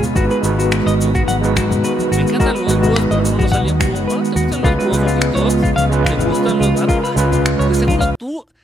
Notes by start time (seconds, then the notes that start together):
Already playing: C#3 G#3 B3 F4
0.03 low conga, shaker
0.15 G#1 D#3 G#3 D#4 F#4 B4, kick, shaker
0.31 B4, shaker
0.42 G#1 G#3 D#4 F#4 B4, shaker
0.59 F#4, shaker
0.72 finger snap, shaker
0.86 G#1 D#5, shaker
1.01 shaker
1.15 F#4, kick, shaker
1.27 G#1 F#5, high conga, shaker
1.41 G#3 D#4 F#4 B4, shaker
1.56 F#4, finger snap, kick, high conga, shaker
1.70 G#2, low conga, shaker
1.84 B4, shaker
1.99 high conga, shaker
2.12 G#1 F#4, shaker
2.27 shaker
2.39 G#3 D#4 F#4 A#4, kick, shaker
2.55 B4, shaker
2.67 G#1 G#3 D#4 F#4 B4, shaker
2.83 F#4, low conga, shaker
2.96 finger snap, shaker
3.11 G#1 D#5, shaker
3.25 shaker
3.39 F#4, kick, high conga, shaker
3.52 F#5, kick, shaker
3.67 D#2, shaker
3.80 F#4, finger snap, kick, high conga, shaker
3.95 F#1, shaker
4.08 B4, shaker
4.25 shaker
4.36 D#2 F#4, shaker
4.51 low conga, shaker
4.63 C#2 C#3 G#3 B3 C#4 F4 B4, kick, shaker
4.79 B4, shaker
4.91 C#2 G#3 C#4 F4 B4, shaker
5.07 F4, shaker
5.21 finger snap, shaker
5.35 C#2 C#5, shaker
5.50 shaker
5.63 F4, kick, shaker
5.76 C#2 F5, high conga, shaker
5.90 G#3 C#4 F4 B4, shaker
6.04 F4, finger snap, kick, high conga, shaker
6.19 G#1, low conga, shaker
6.32 B4, shaker
6.48 high conga, shaker
6.60 C#2 F4, shaker
6.77 shaker
6.88 G#3 C#4 F4 A#4, kick, shaker
7.04 B4, shaker
7.15 C#2 G#3 C#4 F4 B4, shaker
7.32 F4, low conga, shaker
7.46 finger snap, shaker
7.59 C#2 C#5, shaker
7.74 shaker
7.88 F4, kick, high conga, shaker
8.01 F5, kick, shaker